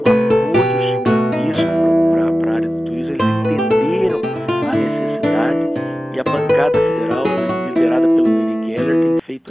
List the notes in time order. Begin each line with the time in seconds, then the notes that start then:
0.05 C3 A3 B4
0.30 A4
0.54 B2 B3 G4
1.06 B2 A3 F#4
1.32 D#4
1.53 E2 E3 G3
1.58 E4
3.19 A2 A3 C5
3.44 B4
3.58 G4
3.70 B2 A4
4.09 F4
4.23 C3 G4
4.36 E4
4.48 F4
4.62 D4
4.73 D3 A3 E4
5.23 E3 D4
5.76 C3
6.26 D#3 C4 C5
6.37 A4
6.49 B4
6.74 E3 A4
7.11 F#4
7.25 F#3 G#4
7.37 E4
7.49 F#4
7.75 E3 C4 E4
8.25 A3
8.77 E3 B3